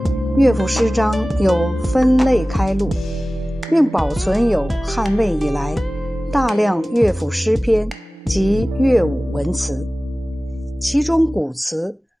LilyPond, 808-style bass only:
\new Staff \with { instrumentName = "808-style bass" } { \clef bass \time 4/4 \key c \major \tempo 4 = 84 c,4.~ c,16 d,8. g,,4 g,,8 | e,,4 r8 e,,16 e,,8. e,,4. | f,,4 r8. f,8. f,,8 r8 f,,8 | c,1 | }